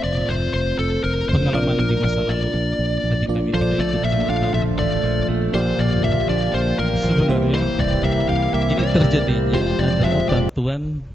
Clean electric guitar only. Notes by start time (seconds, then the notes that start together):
3.53 F3
3.78 A3
4.04 F3
4.29 D4
4.54 F3
4.79 A3
5.04 F3
5.29 A3
5.54 F3
5.79 A#3
6.04 F3
6.29 D4
6.54 F3
6.79 A#3
7.03 F3
7.28 E3
7.54 E3
7.78 C4
8.04 A#3
8.29 G4
8.54 A#3
8.79 C4
9.04 A#3
9.28 C4
9.53 F3
9.79 C4
10.04 G#3
10.28 G4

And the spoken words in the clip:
uh, pengalaman di masa lalu, tapi kami tidak ikut cuma tahu. Uh, sebenarnya ini terjadinya adalah bantuan